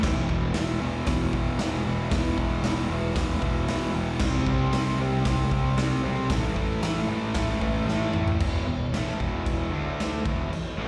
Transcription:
0.03 picked electric bass E1, distorted electric guitar E2 B2 E3, kick, snare, crash
0.29 distorted electric guitar E2 B2 E3, kick
0.54 picked electric bass E1, distorted electric guitar E2 B2 E3, snare, open hi-hat
0.80 picked electric bass E1, distorted electric guitar E2 B2 E3
1.06 picked electric bass E1, distorted electric guitar E2 B2 E3, kick, snare, open hi-hat
1.33 picked electric bass E1, distorted electric guitar E2 B2 E3, kick
1.59 picked electric bass E1, distorted electric guitar E2 B2 E3, snare, open hi-hat
1.85 picked electric bass E1, distorted electric guitar E2 B2 E3
2.11 picked electric bass E1, distorted electric guitar E2 B2 E3, kick, snare, open hi-hat
2.37 picked electric bass E1, distorted electric guitar E2 B2 E3, kick
2.62 picked electric bass E1, distorted electric guitar E2 B2 E3, snare, open hi-hat
2.88 picked electric bass E1, distorted electric guitar E2 B2 E3
3.16 picked electric bass E1, distorted electric guitar E2 B2 E3, kick, snare, open hi-hat
3.42 picked electric bass E1, distorted electric guitar E2 B2 E3, kick
3.67 picked electric bass E1, distorted electric guitar E2 B2 E3, snare, open hi-hat
3.93 picked electric bass E1, distorted electric guitar E2 B2 E3
4.19 picked electric bass C2, distorted electric guitar C3 G3 C4, kick, snare, crash
4.46 distorted electric guitar C3 G3 C4, kick
4.72 picked electric bass C2, distorted electric guitar C3 G3 C4, snare, open hi-hat
4.98 picked electric bass C2, distorted electric guitar C3 G3 C4
5.25 picked electric bass C2, distorted electric guitar C3 G3 C4, kick, snare, open hi-hat
5.51 picked electric bass C2, distorted electric guitar C3 G3 C4, kick
5.77 picked electric bass C2, distorted electric guitar C3 G3 C4, snare, open hi-hat
6.03 picked electric bass B1, distorted electric guitar C3 G3 C4
6.30 picked electric bass A1, distorted electric guitar A2 E3 A3, kick, snare, open hi-hat
6.55 picked electric bass A1, distorted electric guitar A2 E3 A3, kick
6.82 picked electric bass A1, distorted electric guitar A2 E3 A3, snare, open hi-hat
7.08 picked electric bass A1, distorted electric guitar A2 E3 A3
7.34 picked electric bass A1, distorted electric guitar A2 E3 A3, kick, snare, open hi-hat
7.61 picked electric bass A1, distorted electric guitar A2 E3 A3, kick
7.85 picked electric bass A1, distorted electric guitar A2 E3, snare
7.90 distorted electric guitar A3
8.12 picked electric bass A1, distorted electric guitar A2 E3, mid tom
8.16 distorted electric guitar A3
8.27 floor tom
8.40 picked electric bass E1, distorted electric guitar E2 B2 E3, kick, crash
8.65 picked electric bass E1, distorted electric guitar E2 B2
8.91 picked electric bass A1, distorted electric guitar A2 E3 A3, snare, crash
9.19 picked electric bass E1, distorted electric guitar E2 B2 E3, kick
9.46 kick, crash
9.72 picked electric bass D2, distorted electric guitar D3 A3 D4
10.00 snare, crash
10.24 picked electric bass E1, distorted electric guitar E2 B2 E3, kick
10.51 muted picked electric bass stroke, muted distorted electric guitar stroke, crash
10.77 picked electric bass A1, distorted electric guitar A2 E3 A3

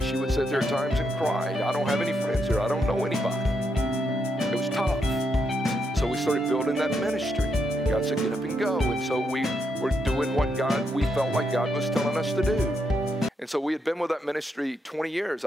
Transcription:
Already playing: ambient pad C3 G3 D4 E4, nylon-string guitar C3 G3 E4 G4, electric slide guitar C5
0.14 shaker
0.28 nylon-string guitar G4, kick
0.46 shaker
0.53 electric slide guitar E5
0.61 nylon-string guitar G3, electric slide guitar D5, snare, shaker
0.77 shaker
0.90 nylon-string guitar B2, ambient pad B2, electric slide guitar E5, kick
1.09 shaker
1.23 nylon-string guitar B2 G4, shaker
1.40 shaker
1.54 nylon-string guitar B3, electric slide guitar D5
1.72 shaker
1.86 nylon-string guitar G3, electric slide guitar D5, snare, shaker
1.89 shaker
2.03 shaker
2.05 shaker
2.18 nylon-string guitar D4, shaker
2.34 kick, shaker
2.36 shaker
2.50 nylon-string guitar B2, kick, shaker
2.52 shaker
2.66 shaker
2.68 shaker
2.81 nylon-string guitar G4, kick, shaker
2.99 shaker
3.13 nylon-string guitar G3, electric slide guitar E5, snare, shaker
3.30 shaker
3.45 nylon-string guitar B3, kick, shaker
3.62 shaker
3.76 ambient pad C3 E4, nylon-string guitar C3 G4, electric slide guitar E5, kick, shaker
3.92 shaker
4.08 nylon-string guitar D4
4.25 shaker
4.39 nylon-string guitar G3, electric slide guitar D5, snare, shaker
4.56 shaker
4.72 nylon-string guitar E4, electric slide guitar D5, shaker
4.87 kick, snare, shaker
5.02 nylon-string guitar C3, electric slide guitar E5, kick, shaker
5.19 shaker
5.34 nylon-string guitar G4, kick, shaker
5.49 electric slide guitar G5, shaker
5.65 nylon-string guitar G3, snare, shaker
5.68 shaker
5.81 shaker
5.83 shaker
5.96 ambient pad D2 D3 C4 F4, nylon-string guitar D3, electric slide guitar F5, kick, shaker
6.13 shaker
6.27 nylon-string guitar D3 A4, shaker
6.44 shaker
6.46 shaker
6.53 electric slide guitar E5
6.59 nylon-string guitar C4, shaker
6.76 electric slide guitar D5, shaker
6.90 nylon-string guitar A3, snare, shaker
7.08 shaker
7.21 nylon-string guitar F4, electric slide guitar E5, shaker
7.39 kick, shaker
7.53 nylon-string guitar D3, electric slide guitar D5, kick, shaker
7.70 shaker
7.86 nylon-string guitar A4, kick, shaker
8.02 shaker
8.17 nylon-string guitar A3, snare, shaker
8.33 shaker
8.49 nylon-string guitar C4, shaker
8.64 shaker
8.79 ambient pad C3 G3 D4 E4, nylon-string guitar C3 G4, electric slide guitar G5, kick, shaker
8.96 shaker
8.98 shaker
9.11 nylon-string guitar D4, shaker
9.29 shaker
9.43 nylon-string guitar G3, electric slide guitar E5, snare, shaker
9.59 shaker
9.75 nylon-string guitar E4, shaker
9.91 kick, shaker
10.06 nylon-string guitar C3, electric slide guitar C5, kick, shaker
10.23 shaker
10.38 nylon-string guitar G4, kick
10.55 shaker
10.69 nylon-string guitar G3, electric slide guitar D5, snare, shaker
10.86 shaker
11.01 nylon-string guitar B2, ambient pad B2 E4, electric slide guitar E5, kick, crash
11.17 shaker
11.33 nylon-string guitar B2 G4, shaker
11.48 shaker
11.50 shaker
11.65 nylon-string guitar B3, electric slide guitar D5
11.81 shaker
11.95 nylon-string guitar G3, electric slide guitar D5, snare, shaker
11.97 shaker
12.12 shaker
12.26 nylon-string guitar D4, shaker
12.43 kick, shaker
12.57 nylon-string guitar B2, kick, shaker
12.60 shaker
12.74 shaker
12.76 shaker
12.90 nylon-string guitar G4, kick
13.06 shaker
13.22 nylon-string guitar G3, electric slide guitar E5, snare, shaker

